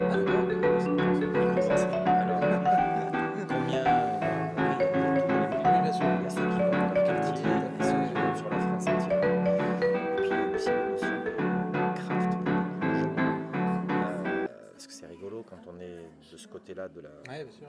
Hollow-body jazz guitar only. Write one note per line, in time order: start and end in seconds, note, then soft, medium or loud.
0.00 0.13 D3 medium
0.00 0.13 F#3 medium
0.00 0.13 A3 medium
0.00 0.13 D4 medium
0.00 0.13 F#4 medium
0.00 0.14 B4 medium
0.26 0.38 D3 medium
0.26 0.38 F#3 medium
0.26 0.38 A3 medium
0.26 0.39 D4 medium
0.26 0.39 F#4 medium
0.26 0.39 B4 medium
0.62 0.85 D3 medium
0.62 0.85 F#3 medium
0.62 0.85 A3 medium
0.62 0.85 D4 medium
0.62 0.85 F#4 medium
0.62 0.85 B4 medium
0.98 1.10 D3 medium
0.98 1.10 F#3 medium
0.98 1.10 A3 medium
0.98 1.10 D4 medium
0.98 1.10 F#4 medium
0.98 1.10 B4 medium
1.34 1.56 D3 medium
1.34 1.56 F#3 medium
1.34 1.56 A3 medium
1.34 1.57 D4 medium
1.34 1.57 F#4 medium
1.34 1.57 B4 medium
1.70 1.82 D3 medium
1.70 1.82 F#3 medium
1.70 1.82 A3 medium
1.70 1.82 D4 medium
1.70 1.82 F#4 medium
1.70 1.82 B4 medium
2.05 2.28 D3 medium
2.05 2.28 F#3 medium
2.05 2.28 A3 medium
2.05 2.28 D4 medium
2.05 2.28 F#4 medium
2.05 2.28 B4 medium
2.41 2.53 D3 medium
2.41 2.53 F#3 medium
2.41 2.53 A3 medium
2.41 2.53 D4 medium
2.41 2.54 F#4 medium
2.41 2.54 B4 medium
2.77 2.99 E3 medium
2.77 3.00 B3 medium
2.77 3.00 D4 medium
2.77 3.00 G4 medium
3.13 3.25 E3 medium
3.13 3.25 B3 medium
3.13 3.25 D4 medium
3.13 3.25 G4 medium
3.50 3.72 E3 medium
3.50 3.72 B3 medium
3.50 3.72 D4 medium
3.50 3.72 G4 medium
3.85 3.97 E3 medium
3.85 3.97 B3 medium
3.85 3.97 D4 medium
3.85 3.97 G4 medium
4.21 4.43 A2 medium
4.21 4.43 C#3 medium
4.21 4.43 E3 medium
4.21 4.44 A3 medium
4.21 4.44 C#4 medium
4.21 4.44 F#4 medium
4.57 4.69 A2 medium
4.57 4.69 C#3 medium
4.57 4.69 E3 medium
4.57 4.69 A3 medium
4.57 4.69 C#4 medium
4.57 4.69 F#4 medium
4.93 5.15 A2 medium
4.93 5.15 C#3 medium
4.93 5.15 E3 medium
4.93 5.15 A3 medium
4.93 5.15 C#4 medium
4.93 5.16 F#4 medium
5.28 5.40 A2 medium
5.28 5.40 C#3 medium
5.28 5.41 E3 medium
5.28 5.41 A3 medium
5.28 5.41 C#4 medium
5.28 5.41 F#4 medium
5.64 5.86 D3 medium
5.64 5.86 F#3 medium
5.64 5.87 A3 medium
5.64 5.87 D4 medium
5.64 5.87 F#4 medium
5.64 5.87 B4 medium
6.00 6.12 D3 medium
6.00 6.12 F#3 medium
6.00 6.12 A3 medium
6.00 6.12 D4 medium
6.00 6.12 F#4 medium
6.00 6.12 B4 medium
6.36 6.58 D3 medium
6.36 6.58 F#3 medium
6.36 6.58 A3 medium
6.36 6.59 D4 medium
6.36 6.59 F#4 medium
6.36 6.59 B4 medium
6.72 6.84 D3 medium
6.72 6.84 F#3 medium
6.72 6.84 A3 medium
6.72 6.84 D4 medium
6.72 6.84 F#4 medium
6.72 6.84 B4 medium
7.07 7.30 A2 medium
7.07 7.30 C#3 medium
7.07 7.30 E3 medium
7.07 7.30 A3 medium
7.07 7.30 C#4 medium
7.07 7.30 F#4 medium
7.43 7.55 A2 medium
7.43 7.55 C#3 medium
7.43 7.55 E3 medium
7.43 7.55 A3 medium
7.43 7.56 C#4 medium
7.43 7.56 F#4 medium
7.79 8.02 A2 medium
7.79 8.02 C#3 medium
7.79 8.02 E3 medium
7.79 8.02 A3 medium
7.79 8.02 C#4 medium
7.79 8.02 F#4 medium
8.15 8.27 A2 medium
8.15 8.27 C#3 medium
8.15 8.27 E3 medium
8.15 8.27 A3 medium
8.15 8.27 C#4 medium
8.15 8.27 F#4 medium
8.51 8.73 D3 medium
8.51 8.73 F#3 medium
8.51 8.73 A3 medium
8.51 8.74 D4 medium
8.51 8.74 F#4 medium
8.51 8.74 B4 medium
8.86 8.98 D3 medium
8.86 8.99 F#3 medium
8.86 8.99 A3 medium
8.86 8.99 D4 medium
8.86 8.99 F#4 medium
8.86 8.99 B4 medium
9.22 9.45 D3 medium
9.22 9.45 F#3 medium
9.22 9.45 A3 medium
9.22 9.45 D4 medium
9.22 9.45 F#4 medium
9.22 9.45 B4 medium
9.58 9.70 D3 medium
9.58 9.70 F#3 medium
9.58 9.71 A3 medium
9.58 9.71 D4 medium
9.58 9.71 F#4 medium
9.58 9.71 B4 medium
9.94 10.16 G3 medium
9.94 10.17 B3 medium
9.94 10.17 E4 medium
9.94 10.17 G4 medium
10.30 10.42 G3 medium
10.30 10.42 B3 medium
10.30 10.43 E4 medium
10.30 10.43 G4 medium
10.66 10.88 G3 medium
10.66 10.88 B3 medium
10.66 10.89 E4 medium
10.66 10.89 G4 medium
11.02 11.14 G3 medium
11.02 11.14 B3 medium
11.02 11.14 E4 medium
11.02 11.14 G4 medium
11.38 11.60 D3 medium
11.38 11.60 F#3 medium
11.38 11.61 A3 medium
11.38 11.60 D4 medium
11.38 11.61 F#4 medium
11.38 11.61 B4 medium
11.74 11.86 D3 medium
11.74 11.86 F#3 medium
11.74 11.86 A3 medium
11.74 11.86 D4 medium
11.74 11.86 F#4 medium
11.74 11.86 B4 medium
12.09 12.32 D3 medium
12.09 12.32 F#3 medium
12.09 12.32 A3 medium
12.09 12.32 D4 medium
12.09 12.32 F#4 medium
12.09 12.32 B4 medium
12.46 12.57 D3 medium
12.46 12.58 F#3 medium
12.46 12.58 A3 medium
12.46 12.58 D4 medium
12.46 12.58 F#4 medium
12.46 12.58 B4 medium
12.81 13.03 A2 medium
12.81 13.04 E3 medium
12.81 13.04 G3 medium
12.81 13.04 C4 medium
12.81 13.04 E4 medium
12.81 13.04 A4 medium
13.17 13.29 A2 medium
13.17 13.29 E3 medium
13.17 13.29 G3 medium
13.17 13.29 C4 medium
13.17 13.29 E4 medium
13.17 13.29 A4 medium
13.53 13.75 D3 medium
13.53 13.75 F#3 medium
13.53 13.76 A3 medium
13.53 13.76 D4 medium
13.53 13.76 F#4 medium
13.53 13.76 B4 medium
13.89 14.01 D3 medium
13.89 14.01 F#3 medium
13.89 14.01 A3 medium
13.89 14.01 D4 medium
13.89 14.01 F#4 medium
13.89 14.01 B4 medium
14.24 14.46 G3 medium
14.24 14.46 B3 medium
14.24 14.46 E4 medium
14.24 14.46 G4 medium